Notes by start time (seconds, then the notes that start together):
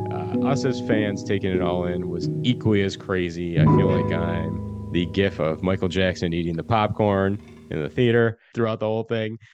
Already playing: G#2 D#3 F#3 G#5
0.33 B3
0.92 D#4
1.54 F#3
2.22 D#3
3.56 G#1
3.60 D#2 G#3
3.66 D#4 B5
3.73 F#4
3.77 B4